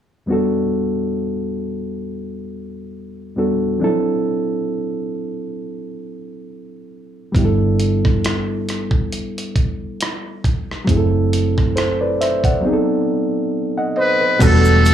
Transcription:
0.26 reed electric piano E2 G3 B3 D4
0.30 reed electric piano F#4 A4
3.36 reed electric piano E2 G3 B3 D4 F#4 A4
3.79 reed electric piano F3 C4 D4
3.83 reed electric piano F#3 E4 A4
7.32 fingered electric bass G1, reed electric piano G3 B3 D4, kick, closed hi-hat
7.37 reed electric piano E4 G4
7.45 reed electric piano A4
7.80 closed hi-hat
8.05 kick, cross-stick
8.24 cross-stick, closed hi-hat
8.69 cross-stick, closed hi-hat
8.91 kick
9.12 closed hi-hat
9.38 closed hi-hat
9.56 kick, closed hi-hat
10.01 cross-stick, closed hi-hat
10.44 kick, closed hi-hat
10.71 cross-stick
10.85 fingered electric bass F#1, reed electric piano F#3 A3 C4, kick
10.89 reed electric piano E4 G#4, closed hi-hat
10.97 reed electric piano A4
11.33 closed hi-hat
11.58 kick, cross-stick
11.76 reed electric piano A4 C5, cross-stick, closed hi-hat
12.01 reed electric piano B4 D5
12.21 reed electric piano C5 E5, cross-stick, closed hi-hat
12.44 reed electric piano D5 F#5, kick, closed hi-hat
12.60 reed electric piano F#3 B3 C4
12.65 reed electric piano D#4 G#4
12.73 reed electric piano A4
13.78 reed electric piano D#5 F#5
13.97 muted trumpet B4, reed electric piano C5 D#5
14.21 reed electric piano B4
14.39 fingered electric bass E1, string section D3 G3 A3 F#4, reed electric piano G3 B3 D4 F#4 A4, kick, closed hi-hat, crash, shaker
14.44 muted trumpet A4
14.65 shaker
14.85 closed hi-hat, shaker

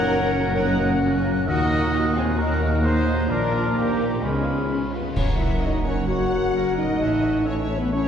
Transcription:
Already playing: double bass section F#1, cello section F#2, harp F#2 A#3 A#4, trombone section A#2 F#3, violin section A#3 A#4, french horn section A#3 C#4, viola section D#4, clarinet C#5, trumpet section F#5, oboe A#5, flute F#6
0.11 violin section C#4 F#4, viola section C#4, harp F#4
0.26 harp A#4
0.34 violin section A#3 A#4
0.41 harp F#4
0.56 trombone section A#2 F#3, harp C#3, french horn section A#3 C#4, violin section C#4 F#4 A#4, viola section D#4, clarinet C#5, trumpet section F#5
0.71 harp A#3
0.81 violin section A#3 A#4
0.87 harp A#4
1.02 viola section C#4, violin section C#4 F#4, harp F#4
1.17 harp A#4
1.25 violin section A#3 A#4
1.33 harp F#4
1.46 double bass section D#2, cello section D#2, trombone section A#2 F#3, harp D#3, french horn section A#3 D#4, viola section D#4, violin section D#4 F#4, clarinet A#4, trumpet section D#5, oboe A#5
1.63 harp A#3
1.70 violin section A#3 D#4
1.78 harp A#4
1.92 violin section D#4 F#4, harp F#4
2.09 harp A#4
2.15 violin section A#3 C4 D#4, clarinet F4, trumpet section G#4
2.24 harp F#4
2.38 trombone section A#2 F#3, french horn section A#3 D#4, violin section D#4 F#4, harp D#4, clarinet F#4, viola section F#4, trumpet section A#4
2.54 harp A#3
2.61 violin section A#3 D#4
2.69 harp A#4
2.83 violin section D#4 F#4, viola section D#4, harp F#4, clarinet G#4, trumpet section C5
3.00 harp A#4
3.07 violin section A#3 D#4
3.29 double bass section A#1, cello section A#2, harp A#2, trombone section A#2 F3, french horn section A#3 D5, violin section D4, clarinet F4, viola section F4, trumpet section A#4, flute D6
3.46 harp A#3
3.53 violin section A#3 F4
3.62 harp A#4
3.74 violin section A#3 D4, clarinet D#4, viola section G4, trumpet section G4, harp D5
3.92 harp A#4
4.00 violin section A#3 F4
4.08 harp D4
4.21 double bass section C#2, trombone section G#2 G#3, cello section C#3, harp C#3, violin section G#3 C#4, french horn section B3 C#4, clarinet C#4, trumpet section F4, viola section G#4, oboe B5, flute C#6
4.39 harp B3
4.46 violin section B3 F4
4.55 harp G#4
4.69 violin section C#4, french horn section C#4, harp B4
4.85 harp G#4
4.92 violin section B3 F4 B4, french horn section B3
4.99 harp F#2 C#4
5.03 harp A#3
5.08 harp C#4
5.12 cello section F#2, viola section F#4 C#5, harp A#4, violin section C#5, trumpet section C#5, clarinet F#5, flute A#5
5.16 double bass section F#1, trombone section C#3 A#3, french horn section C#4, concert bass drum, crash
5.38 french horn section E4, viola section A#4 F#5, violin section E5
5.61 french horn section D#4, viola section F#4 C#5, violin section D#5
5.84 french horn section C#4, viola section A#4 F#5, violin section C#5
6.07 french horn section F#4, viola section F#4 C#5, oboe C#5, violin section F#5, clarinet F#5, flute A#5
6.32 viola section A#4 F#5
6.55 viola section F#4 C#5, oboe A#4
6.77 french horn section D#4, viola section A#4 F#5, violin section D#5
6.83 harp A2
6.88 harp A3
7.00 double bass section A1, cello section A2, trombone section E3 A3, viola section E4 C#5, clarinet E5, oboe F#5, flute A5
7.23 viola section A4 E5
7.46 french horn section C#4, viola section E4 C#5, violin section C#5, clarinet E5, oboe E5, flute A5
7.61 french horn section C#4, violin section C#5
7.70 viola section A4 E5
7.76 french horn section B3, violin section B4
7.91 french horn section C#4, viola section E4 C#5, violin section C#5, oboe C#5, clarinet E5, flute A5

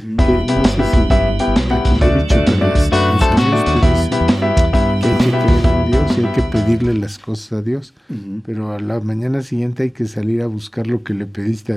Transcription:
0.18 fingered electric bass E1, tonewheel organ G3 B3 E4, grand piano B3 E4 G4 E5, kick, closed hi-hat
0.48 grand piano B3 E4 G4 E5, closed hi-hat
0.56 fingered electric bass E1
0.64 fingered electric bass G1, snare, closed hi-hat
0.79 grand piano B3 E4 G4 E5
0.93 fingered electric bass E1, kick, closed hi-hat
1.10 fingered electric bass G1, grand piano B3 E4 G4 E5, kick, closed hi-hat
1.39 grand piano B3 E4 G4 G5, closed hi-hat
1.47 fingered electric bass G1
1.56 fingered electric bass B1, snare, closed hi-hat
1.70 grand piano B3 E4 G4 F#5
1.85 fingered electric bass C#2, kick, snare, closed hi-hat
1.94 snare
2.01 fingered electric bass D2, tonewheel organ F#3 A3 D4, grand piano A3 D4 F#4 D5, kick, closed hi-hat
2.30 grand piano A3 D4 F#4 D5, kick, closed hi-hat
2.39 fingered electric bass D2
2.47 fingered electric bass F#2, snare, closed hi-hat
2.61 grand piano A3 D4 F#4 D5
2.75 fingered electric bass D2, kick, closed hi-hat
2.92 fingered electric bass F#2, grand piano A3 D4 F#4 B4, clean electric guitar F#4, closed hi-hat
3.21 grand piano A3 D4 F#4 C5, clean electric guitar A4, kick, closed hi-hat
3.29 fingered electric bass F#2
3.37 fingered electric bass A2, clean electric guitar F#4, snare, closed hi-hat
3.52 grand piano A3 D4 F#4 D5
3.66 fingered electric bass D#2, snare, closed hi-hat
3.75 snare
3.82 fingered electric bass E2, tonewheel organ G3 B3 E4, grand piano B3 E4 G4 E5, kick, closed hi-hat
4.12 grand piano B3 E4 G4 E5, closed hi-hat
4.21 fingered electric bass E2
4.28 fingered electric bass G2, snare, closed hi-hat
4.42 grand piano B3 E4 G4 E5
4.57 fingered electric bass E2, kick, closed hi-hat
4.73 fingered electric bass G2, grand piano B3 E4 G4 E5, kick, closed hi-hat
5.03 grand piano B3 E4 G4 E5, closed hi-hat
5.12 fingered electric bass G2
5.19 fingered electric bass B2, snare, closed hi-hat
5.33 grand piano B3 E4 G4 E5
5.48 fingered electric bass D#2, kick, snare, open hi-hat
5.57 snare
5.64 fingered electric bass E2, grand piano B3 E4 G4 E5, kick, closed hi-hat
5.92 grand piano B3 E4 G4 E5, kick, closed hi-hat
6.01 fingered electric bass E2
6.09 fingered electric bass G2, snare, closed hi-hat
6.23 grand piano B3 E4 G4 E5
6.38 fingered electric bass D2, kick, closed hi-hat
6.54 fingered electric bass E2, grand piano B3 E4 G4 E5, closed hi-hat
6.83 grand piano D5 B5, kick, closed hi-hat
6.92 fingered electric bass E2
7.01 grand piano B4 G5, snare
7.14 fingered electric bass G2, snare
7.29 fingered electric bass D2, grand piano G4 E5, snare
7.38 fingered electric bass D#2, snare

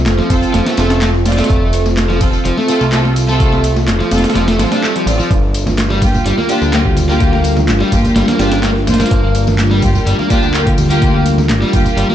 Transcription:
Already playing: analog synth pad C4 F4 A4
0.06 analog synth bass F1, snare, clap, closed hi-hat, tambourine
0.18 overdriven electric guitar F3, snare
0.30 analog synth bass F1, string section C4 F4 A4, kick, closed hi-hat, ride, tambourine
0.42 closed hi-hat, tambourine
0.54 analog synth bass F1, overdriven electric guitar F3, snare, closed hi-hat, tambourine
0.66 overdriven electric guitar A3, snare, closed hi-hat
0.77 analog synth bass F1, overdriven electric guitar A3, string section C4 F4 A4, snare, closed hi-hat, ride, tambourine
0.90 snare, closed hi-hat, tambourine
1.01 overdriven electric guitar A3, snare, clap, closed hi-hat, tambourine
1.15 snare
1.25 string section C4 F4 D5, snare, closed hi-hat, ride, tambourine
1.32 snare, closed hi-hat
1.38 overdriven electric guitar A3, snare, closed hi-hat, tambourine
1.44 snare, closed hi-hat
1.49 analog synth bass F1, kick, closed hi-hat, tambourine
1.73 closed hi-hat, ride, tambourine
1.86 snare, tambourine
1.97 snare, clap, closed hi-hat
2.10 overdriven electric guitar F3, snare
2.21 string section C4 F4 A4, kick, closed hi-hat, ride, tambourine
2.33 tambourine
2.45 analog synth bass F1, overdriven electric guitar F3, closed hi-hat, tambourine
2.58 overdriven electric guitar A3, snare
2.68 overdriven electric guitar A3, string section C4 F4 A4, closed hi-hat, ride, tambourine
2.81 analog synth bass C2, snare, tambourine
2.92 overdriven electric guitar A3, string section C4 F4 A4, snare, clap, closed hi-hat, tambourine
3.05 snare
3.16 closed hi-hat, ride, tambourine
3.29 overdriven electric guitar A3, string section C4 F4 A4, tambourine
3.40 kick, closed hi-hat, tambourine
3.53 snare
3.64 closed hi-hat, ride, tambourine
3.76 snare, tambourine
3.88 analog synth bass F1, snare, clap, closed hi-hat, tambourine
4.00 overdriven electric guitar F3, snare
4.11 analog synth bass F1, string section C4 F4 A4, snare, closed hi-hat, ride, tambourine
4.18 snare, closed hi-hat
4.24 snare, closed hi-hat, tambourine
4.30 snare, closed hi-hat
4.35 analog synth bass F1, overdriven electric guitar F3, snare, closed hi-hat, tambourine, swell
4.47 overdriven electric guitar A3, snare, closed hi-hat
4.59 analog synth bass A1, overdriven electric guitar F3, string section C4 F4 A4, snare, closed hi-hat, ride, tambourine
4.72 overdriven electric guitar D4, snare, closed hi-hat, tambourine
4.83 overdriven electric guitar A3, snare, clap, tambourine
4.96 overdriven electric guitar F3, closed hi-hat
5.06 analog synth bass A1, string section C4 F4 D5, closed hi-hat, ride, tambourine
5.19 overdriven electric guitar F3, tambourine
5.30 analog synth bass G1, analog synth pad G3 D4 F4 A#4, kick, closed hi-hat, tambourine
5.54 closed hi-hat, ride, tambourine
5.67 snare, tambourine, high conga
5.78 snare, clap, closed hi-hat, tambourine
5.90 overdriven electric guitar G3, snare
6.02 string section A#3 F4 G4, kick, closed hi-hat, ride, tambourine
6.14 tambourine, low conga
6.25 analog synth bass G1, overdriven electric guitar G3, closed hi-hat, tambourine
6.38 overdriven electric guitar A#3, snare, high conga
6.49 string section A#3 F4 G4, overdriven electric guitar D4, closed hi-hat, ride, tambourine
6.62 analog synth bass D2, tambourine
6.73 overdriven electric guitar A#3, string section A#3 F4 G4, snare, clap, closed hi-hat
6.85 kick
6.97 closed hi-hat, ride, tambourine, high conga, low conga
7.09 overdriven electric guitar A#3, string section A#3 F4 G4, tambourine
7.20 kick, closed hi-hat, tambourine
7.33 snare
7.44 closed hi-hat, ride, tambourine
7.57 snare, tambourine, high conga
7.68 analog synth bass G1, snare, clap, closed hi-hat, tambourine
7.80 overdriven electric guitar G3, snare
7.92 analog synth bass G1, string section A#3 F4 G4, kick, closed hi-hat, ride, tambourine
8.04 closed hi-hat, tambourine, low conga
8.16 analog synth bass G1, overdriven electric guitar G3, snare, closed hi-hat, tambourine
8.28 overdriven electric guitar A#3, snare, closed hi-hat, high conga
8.39 analog synth bass G1, string section A#3 F4 G4, overdriven electric guitar D4, snare, closed hi-hat, ride, tambourine
8.52 snare, closed hi-hat, tambourine
8.63 overdriven electric guitar A#3, snare, clap, closed hi-hat, tambourine
8.76 snare
8.87 string section A#3 F4 C5, snare, closed hi-hat, ride, tambourine, high conga, low conga
8.94 snare, closed hi-hat
9.00 overdriven electric guitar A#3, snare, closed hi-hat, tambourine
9.06 snare, closed hi-hat
9.11 analog synth bass G1, kick, closed hi-hat, tambourine
9.35 closed hi-hat, ride, tambourine
9.47 snare, tambourine, high conga
9.59 snare, clap, closed hi-hat, tambourine
9.71 overdriven electric guitar G3, snare
9.82 string section A#3 F4 G4, kick, closed hi-hat, ride, tambourine
9.94 tambourine, low conga
10.06 analog synth bass G1, overdriven electric guitar G3, closed hi-hat, tambourine
10.19 overdriven electric guitar A#3, snare, high conga
10.30 string section A#3 F4 G4, overdriven electric guitar D4, kick, closed hi-hat, ride, tambourine
10.43 analog synth bass D2, tambourine
10.54 string section A#3 F4 G4, overdriven electric guitar A#3, clap, closed hi-hat, tambourine
10.67 kick, closed hi-hat
10.77 ride, tambourine, high conga, low conga
10.90 string section A#3 F4 G4, overdriven electric guitar A#3, closed hi-hat, tambourine
11.02 kick, closed hi-hat, tambourine
11.26 closed hi-hat, ride, tambourine
11.38 snare, tambourine, high conga
11.50 analog synth bass G1, snare, clap, closed hi-hat, tambourine
11.62 overdriven electric guitar G3, snare
11.73 analog synth bass G1, string section A#3 F4 G4, kick, closed hi-hat, ride, tambourine
11.85 closed hi-hat, tambourine, low conga
11.97 analog synth bass G1, overdriven electric guitar G3, closed hi-hat, tambourine
12.09 overdriven electric guitar A#3, snare, high conga

